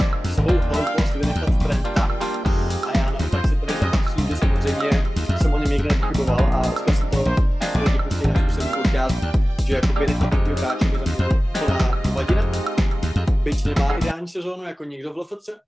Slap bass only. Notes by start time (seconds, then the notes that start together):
0.24 F2
0.37 G#1
0.49 D#2
1.23 A#1
1.36 D#2
1.47 A#1
1.60 A#1
1.72 A#1
2.46 F2
3.20 D#2
3.33 F2
3.82 F2
4.18 C2
4.31 D#2
4.42 F2
5.16 D#2
5.29 F2
5.78 F2
6.14 A#1
6.27 G#1
6.39 A#1
7.13 G#1
7.26 A#1
7.75 A#1
8.11 F2
8.24 G#1
8.36 D#2
9.09 A#1
9.22 D#2
9.71 D#2
10.08 A#1
10.21 A#1
10.32 F2
11.06 D#2
11.19 F2
11.68 F2
12.04 C2
12.17 D#2
12.29 F2
13.03 D#2
13.16 F2
13.65 F2
14.01 A#1